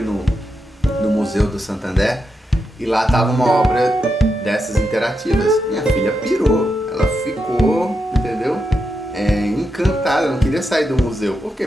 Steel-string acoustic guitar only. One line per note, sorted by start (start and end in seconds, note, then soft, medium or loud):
0.00 0.24 E3 medium
0.00 0.84 C#4 soft
0.00 0.64 E4 medium
0.28 0.81 E3 medium
0.85 1.37 E3 medium
0.85 1.39 C#4 soft
1.21 1.38 G4 soft
1.40 1.93 A2 medium
1.96 2.49 E3 medium
2.53 3.05 E3 medium
3.09 3.45 B2 medium
3.45 3.65 C#3 medium
3.45 4.02 F#4 medium
3.65 4.18 D3 medium
4.03 4.75 D5 loud
4.21 4.74 A3 medium
4.75 5.30 D3 medium
4.75 5.84 C5 medium
5.30 5.86 A3 medium
5.30 5.50 G#4 medium
5.50 6.44 A4 medium
5.72 5.89 D4 soft
5.86 6.43 D3 medium
5.86 6.21 C5 loud
6.22 6.35 C5 medium
6.45 6.99 A3 medium
6.45 7.59 A4 medium
6.99 7.55 D3 medium
6.99 7.36 C5 medium
7.37 9.65 F#4 medium
7.59 8.12 A3 medium
8.14 8.68 A2 medium
8.52 10.23 E4 soft
8.71 9.24 E3 medium
9.27 9.81 E3 medium
9.84 10.37 E3 medium
9.84 10.39 C#4 soft
10.23 11.44 E4 soft
10.40 10.94 A2 medium
10.98 11.44 E3 medium